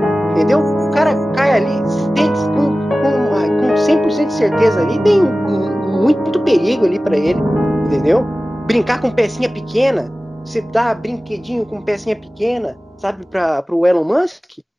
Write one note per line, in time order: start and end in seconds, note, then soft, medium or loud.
0.02 2.15 G#2 soft
0.02 1.83 G#4 medium
0.21 0.51 E3 soft
0.39 0.68 G#3 soft
0.57 0.87 C#4 soft
0.75 1.04 E4 soft
0.94 1.23 C#4 soft
1.10 1.40 G#3 soft
1.29 1.58 E3 soft
1.48 1.77 C#4 soft
1.65 1.94 G#3 soft
1.84 2.12 E3 soft
2.02 2.20 G#3 soft
2.17 4.50 G#2 soft
2.17 2.92 B4 medium
2.38 2.67 D#3 soft
2.56 2.86 G#3 soft
2.75 3.05 D#4 soft
2.91 3.23 G#3 soft
2.91 3.70 C#5 medium
3.13 3.44 G#4 soft
3.32 3.63 D#4 soft
3.50 3.83 G#3 soft
3.69 4.04 G#4 soft
3.69 4.53 D#5 medium
3.90 4.24 D#4 soft
4.13 4.46 G#3 soft
4.33 4.54 D#3 soft
4.52 7.53 G#2 soft
4.52 7.02 A#4 medium
4.76 5.11 C#3 soft
4.98 5.34 G3 soft
5.21 5.58 D#4 soft
5.45 5.83 C#4 soft
5.67 6.07 G4 soft
5.93 6.34 C#4 soft
6.19 6.62 D#4 soft
6.45 6.91 G4 soft
6.74 7.21 D#4 soft
7.04 7.48 G3 soft
7.26 11.85 G#1 soft
7.33 11.92 D#2 soft
7.33 7.58 C#3 soft
7.40 11.98 G#3 soft
7.45 12.04 B3 soft
7.52 12.11 D#4 soft
7.52 12.15 G#4 soft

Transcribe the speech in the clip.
Entendeu? O cara cai ali tem, com, com, com 100% de certeza ali, tem muito perigo ali para ele, entendeu? Brincar com pecinha pequena, você dá brinquedinho com pecinha pequena, sabe, para o Elon Musk,